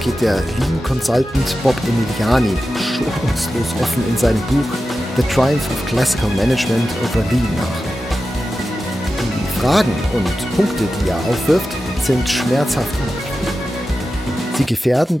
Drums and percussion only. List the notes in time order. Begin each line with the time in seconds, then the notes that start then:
0.37 kick, open hi-hat
0.62 kick
0.86 kick, crash
1.35 kick, crash, tambourine
1.59 open hi-hat
1.83 snare, open hi-hat, tambourine
2.07 open hi-hat, tambourine
2.31 kick, open hi-hat, tambourine
2.55 kick, open hi-hat, tambourine
2.79 snare, open hi-hat, tambourine
2.92 snare
3.03 open hi-hat, tambourine
3.27 kick, open hi-hat, tambourine
3.51 open hi-hat
3.75 snare, open hi-hat, tambourine
4.00 open hi-hat, tambourine
4.24 kick, open hi-hat, tambourine
4.48 kick, open hi-hat, tambourine
4.73 snare, open hi-hat, tambourine
4.85 snare
4.96 open hi-hat, tambourine
5.21 kick, crash, tambourine
5.45 open hi-hat
5.69 snare, open hi-hat, tambourine
5.94 open hi-hat, tambourine
6.17 kick, open hi-hat, tambourine
6.41 kick, open hi-hat
6.66 snare, open hi-hat, tambourine
6.79 snare
6.90 open hi-hat, tambourine
7.13 kick, open hi-hat, tambourine
7.37 kick, open hi-hat, tambourine
7.61 snare, open hi-hat, tambourine
7.86 open hi-hat, tambourine
8.10 kick, open hi-hat, tambourine
8.34 kick, open hi-hat, tambourine
8.59 snare, open hi-hat, tambourine
8.83 open hi-hat, tambourine
9.07 kick, tambourine, crash
9.32 open hi-hat
9.54 snare, open hi-hat, tambourine
9.80 open hi-hat, tambourine
10.04 kick, open hi-hat, tambourine
10.27 kick, open hi-hat, tambourine
10.51 snare, open hi-hat, tambourine
10.65 snare
10.76 open hi-hat, tambourine
11.00 kick, open hi-hat, tambourine
11.24 open hi-hat
11.48 snare, open hi-hat, tambourine
11.73 open hi-hat, tambourine
11.96 kick, open hi-hat, tambourine
12.21 kick, open hi-hat, tambourine
12.45 snare, open hi-hat, tambourine
12.69 open hi-hat, tambourine
12.93 kick, crash, tambourine
13.18 open hi-hat
13.42 snare, open hi-hat, tambourine
13.66 open hi-hat, tambourine
13.89 kick, open hi-hat, tambourine
14.13 kick, open hi-hat, tambourine
14.37 snare, open hi-hat, tambourine
14.51 snare
14.61 open hi-hat, tambourine